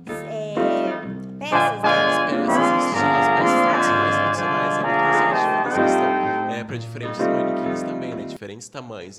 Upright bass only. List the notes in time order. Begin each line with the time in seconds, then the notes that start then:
0.07 D#2
0.55 D2
0.87 muted upright bass stroke
1.03 C2
1.50 A#1
1.97 G1
2.45 F1
2.92 G1
3.39 F1
3.71 muted upright bass stroke
3.86 G#1
4.33 C2
4.80 D2
5.27 F2
5.59 muted upright bass stroke
5.74 G2
6.23 A2
6.69 A#2
7.17 C3
7.64 F2
8.12 D#2